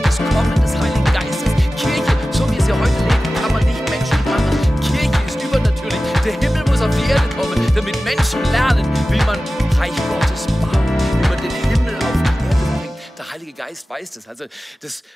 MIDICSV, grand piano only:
0, 0, Header, 1, 2, 480
1, 0, Start_track
1, 0, Key_signature, -1, "minor"
1, 0, Tempo, 508475
1, 535, Time_signature, 4, 2, 24, 8
1, 14139, End_track
2, 0, Start_track
2, 0, Title_t, "Grand piano"
2, 0, Program_c, 0, 0
2, 180, Note_on_c, 0, 53, 99
2, 182, Note_on_c, 0, 57, 90
2, 185, Note_on_c, 0, 60, 89
2, 189, Note_on_c, 0, 62, 109
2, 507, Note_off_c, 0, 53, 0
2, 507, Note_off_c, 0, 57, 0
2, 509, Note_off_c, 0, 60, 0
2, 511, Note_off_c, 0, 62, 0
2, 524, Note_on_c, 0, 53, 81
2, 530, Note_on_c, 0, 57, 73
2, 538, Note_on_c, 0, 60, 73
2, 544, Note_on_c, 0, 64, 91
2, 1703, Note_off_c, 0, 53, 0
2, 1706, Note_off_c, 0, 57, 0
2, 1709, Note_off_c, 0, 60, 0
2, 1713, Note_off_c, 0, 64, 0
2, 1726, Note_on_c, 0, 53, 77
2, 1732, Note_on_c, 0, 57, 73
2, 1739, Note_on_c, 0, 60, 70
2, 1746, Note_on_c, 0, 64, 85
2, 2424, Note_off_c, 0, 53, 0
2, 2426, Note_off_c, 0, 57, 0
2, 2430, Note_off_c, 0, 60, 0
2, 2434, Note_off_c, 0, 64, 0
2, 2442, Note_on_c, 0, 55, 101
2, 2449, Note_on_c, 0, 58, 92
2, 2456, Note_on_c, 0, 62, 94
2, 2463, Note_on_c, 0, 64, 114
2, 3621, Note_off_c, 0, 55, 0
2, 3625, Note_off_c, 0, 58, 0
2, 3629, Note_off_c, 0, 62, 0
2, 3632, Note_off_c, 0, 64, 0
2, 4017, Note_on_c, 0, 55, 96
2, 4022, Note_on_c, 0, 58, 87
2, 4023, Note_on_c, 0, 62, 90
2, 4027, Note_on_c, 0, 64, 108
2, 4345, Note_off_c, 0, 55, 0
2, 4347, Note_off_c, 0, 58, 0
2, 4348, Note_off_c, 0, 62, 0
2, 4350, Note_off_c, 0, 64, 0
2, 4368, Note_on_c, 0, 53, 77
2, 4375, Note_on_c, 0, 57, 71
2, 4382, Note_on_c, 0, 60, 69
2, 4387, Note_on_c, 0, 64, 83
2, 5545, Note_off_c, 0, 53, 0
2, 5548, Note_off_c, 0, 57, 0
2, 5551, Note_off_c, 0, 60, 0
2, 5554, Note_off_c, 0, 64, 0
2, 5568, Note_on_c, 0, 53, 72
2, 5573, Note_on_c, 0, 57, 64
2, 5579, Note_on_c, 0, 60, 68
2, 5586, Note_on_c, 0, 64, 79
2, 6265, Note_off_c, 0, 53, 0
2, 6267, Note_off_c, 0, 57, 0
2, 6270, Note_off_c, 0, 60, 0
2, 6274, Note_off_c, 0, 64, 0
2, 6286, Note_on_c, 0, 53, 98
2, 6293, Note_on_c, 0, 57, 85
2, 6300, Note_on_c, 0, 60, 88
2, 6305, Note_on_c, 0, 62, 104
2, 7463, Note_off_c, 0, 53, 0
2, 7467, Note_off_c, 0, 57, 0
2, 7470, Note_off_c, 0, 60, 0
2, 7473, Note_off_c, 0, 62, 0
2, 7858, Note_on_c, 0, 53, 92
2, 7860, Note_on_c, 0, 57, 84
2, 7864, Note_on_c, 0, 60, 87
2, 7867, Note_on_c, 0, 62, 104
2, 8185, Note_off_c, 0, 53, 0
2, 8187, Note_off_c, 0, 57, 0
2, 8189, Note_off_c, 0, 60, 0
2, 8190, Note_off_c, 0, 62, 0
2, 8210, Note_on_c, 0, 53, 78
2, 8215, Note_on_c, 0, 57, 72
2, 8221, Note_on_c, 0, 60, 70
2, 8227, Note_on_c, 0, 64, 85
2, 9386, Note_off_c, 0, 53, 0
2, 9388, Note_off_c, 0, 57, 0
2, 9391, Note_off_c, 0, 60, 0
2, 9394, Note_off_c, 0, 64, 0
2, 9408, Note_on_c, 0, 53, 74
2, 9414, Note_on_c, 0, 57, 68
2, 9422, Note_on_c, 0, 60, 70
2, 9426, Note_on_c, 0, 64, 83
2, 10105, Note_off_c, 0, 53, 0
2, 10107, Note_off_c, 0, 57, 0
2, 10112, Note_off_c, 0, 60, 0
2, 10114, Note_off_c, 0, 64, 0
2, 10125, Note_on_c, 0, 55, 97
2, 10132, Note_on_c, 0, 58, 90
2, 10139, Note_on_c, 0, 62, 91
2, 10144, Note_on_c, 0, 64, 107
2, 11303, Note_off_c, 0, 55, 0
2, 11307, Note_off_c, 0, 58, 0
2, 11310, Note_off_c, 0, 62, 0
2, 11313, Note_off_c, 0, 64, 0
2, 11326, Note_on_c, 0, 55, 79
2, 11333, Note_on_c, 0, 58, 69
2, 11340, Note_on_c, 0, 62, 72
2, 11345, Note_on_c, 0, 67, 84
2, 11800, Note_on_c, 0, 53, 78
2, 11811, Note_off_c, 0, 55, 0
2, 11812, Note_on_c, 0, 57, 74
2, 11814, Note_off_c, 0, 58, 0
2, 11817, Note_off_c, 0, 62, 0
2, 11820, Note_off_c, 0, 67, 0
2, 11820, Note_on_c, 0, 60, 72
2, 11830, Note_on_c, 0, 64, 88
2, 11989, Note_off_c, 0, 53, 0
2, 11995, Note_off_c, 0, 57, 0
2, 11999, Note_off_c, 0, 60, 0
2, 12005, Note_off_c, 0, 64, 0
2, 14139, End_track
0, 0, End_of_file